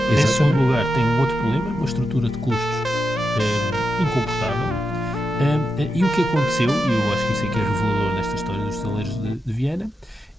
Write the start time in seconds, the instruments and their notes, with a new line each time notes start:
Already playing: clean electric guitar D#3 G3 A#3 G4, trumpet C5
0.08 clean electric guitar A#2 F4
0.52 clean electric guitar G4, trumpet A#4
0.74 clean electric guitar D#3 G4
0.96 clean electric guitar F4
1.18 clean electric guitar A#3
1.40 clean electric guitar G3 G4
1.62 clean electric guitar A#3
1.84 clean electric guitar A#2 F4
2.28 clean electric guitar G4
2.49 clean electric guitar A#2, trumpet A4, muted clean electric guitar stroke
2.72 clean electric guitar F4
2.85 trumpet C5
2.94 clean electric guitar D4
3.16 clean electric guitar F3 F4, trumpet D5
3.38 clean electric guitar D4, trumpet C5
3.60 clean electric guitar A#2 F4
3.72 trumpet A#4
4.04 clean electric guitar F4, trumpet A4
4.25 clean electric guitar A#2 F4, trumpet A4
4.47 clean electric guitar F4, trumpet G4
4.69 clean electric guitar D4, trumpet F4
4.90 clean electric guitar F3 D4
5.13 clean electric guitar D4, trumpet A4
5.34 clean electric guitar A#2 F4
5.78 clean electric guitar G4
5.90 clean electric guitar A4
5.99 clean electric guitar D#3 G4, trumpet A#4
6.22 clean electric guitar F4
6.36 trumpet C5
6.43 clean electric guitar A#3
6.64 clean electric guitar G3 G4, trumpet D5
6.87 clean electric guitar A#3, trumpet C5
7.08 clean electric guitar A#2 F4
7.30 clean electric guitar D3
7.51 clean electric guitar D#3, trumpet A#4
7.73 clean electric guitar F3, muted clean electric guitar stroke
7.96 clean electric guitar D#4
8.18 clean electric guitar D#4
8.39 clean electric guitar A#3 D#4
8.62 clean electric guitar D#4
8.82 clean electric guitar C3 D#4
9.25 clean electric guitar G4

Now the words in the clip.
Exatamente. Em segundo lugar, tem um outro problema, uma estrutura de custos eh, incomportável. e o que aconteceu, e eu acho que isso é que é revelador nesta história dos saleiros de, de Viana,